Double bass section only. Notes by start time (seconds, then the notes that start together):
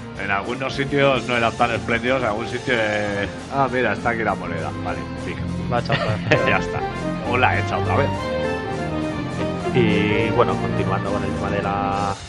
Already playing: A#1
0.18 D2
0.65 C2
1.62 A#1
2.09 G1
2.56 F1
4.45 G1
4.92 E1
5.38 F1
6.32 F1
6.78 F1
7.26 G1
7.73 G1
8.20 D#2
8.66 D#2
9.14 F1
9.63 F1
10.11 A#1
11.07 D#2
11.56 F1
12.08 A#1